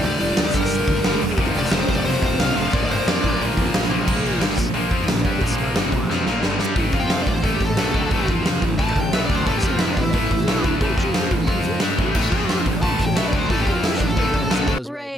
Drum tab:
CC |--------|--------|--------|x-------|
HH |oooooooo|oooooooo|ooooooo-|-ooooooo|
SD |--o---o-|--o---o-|--o---o-|--o---o-|
T1 |--------|--------|-------o|--------|
BD |---o-o--|o--o-o--|o--o-o--|o--o-o-o|

CC |--------|--------|--------|--------|
HH |oooo----|oooooooo|oooooooo|oooooooo|
SD |--o-oooo|--o---o-|--o---o-|--o---o-|
T1 |--------|--------|--------|--------|
BD |o--o----|oo-ooo-o|oo-ooo-o|oo-ooo-o|

CC |--------|x-------|--------|
HH |oooooooo|-ooooooo|oooooooo|
SD |--o---o-|--o---o-|--o---o-|
T1 |--------|--------|--------|
BD |oo-oo--o|oo-ooo-o|oo-ooo-o|